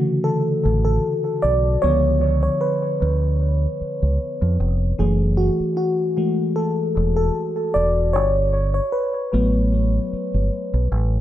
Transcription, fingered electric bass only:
0.65 A1
1.44 B1
1.84 C#2
3.02 D2
3.81 muted fingered electric bass stroke
4.02 C#2
4.42 F2
4.60 F1
5.00 F#1
5.60 muted fingered electric bass stroke
6.97 E1
7.76 E1
8.15 G1
9.34 A1
10.13 muted fingered electric bass stroke
10.34 G1
10.74 B1
10.92 A1

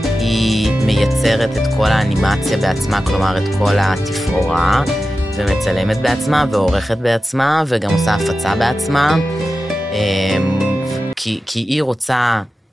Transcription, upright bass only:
0.04 G1
0.34 B1
0.65 C2
1.25 G1
1.55 C2
1.85 C3
2.15 C2
2.46 C2
2.76 F#1
3.06 G1
3.52 G1
3.97 A1
4.27 B1
4.57 C2
4.87 B1
5.17 D2
5.48 A1
6.08 E2
6.38 A2

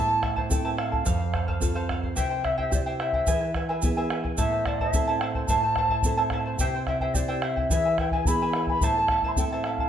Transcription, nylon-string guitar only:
Already playing: A2
0.50 C4 E4 A4
1.05 F2
1.60 C4 F4 A4
2.16 C3
2.71 C4 E4 G4
3.27 E3
3.82 B3 E4 G#4
4.38 A2
4.93 C4 E4 A4
5.49 A2
6.04 C4 E4 A4
6.60 C3
7.15 C4 E4 G4
7.70 E3
8.26 B3 E4 G#4
8.82 A2
9.36 C4 E4 A4

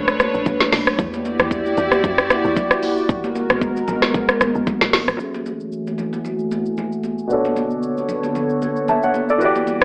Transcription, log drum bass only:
Already playing: C#2
0.34 A1
0.46 B1
0.72 B1
0.99 E2
1.40 E2
1.78 E2
2.04 F#2
2.45 E2
3.09 G#1
3.50 G#1
3.88 G#1
4.14 A1
4.41 G#1
4.55 A1
4.81 A1
4.93 G#1
5.08 G#1

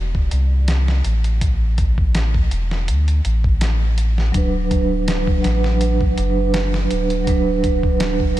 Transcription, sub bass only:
Already playing: E1
0.32 C2
1.05 A1
2.52 E1
2.89 D2
3.25 A1
4.35 D1
5.45 A1
6.18 F#1
6.91 D1

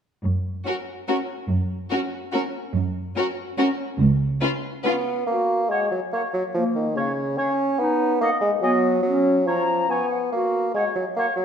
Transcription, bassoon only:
4.84 B3
5.27 A#3
5.70 G#3
5.91 F#3
6.13 A#3
6.34 F#3
6.54 F3
6.75 D#3
6.95 C#3
7.37 C#4
7.79 B3
8.21 A#3
8.41 G#3
8.62 F#3
9.02 F#3
9.47 F3
9.89 B3
10.32 A#3
10.74 G#3
10.95 F#3
11.16 A#3
11.36 F#3

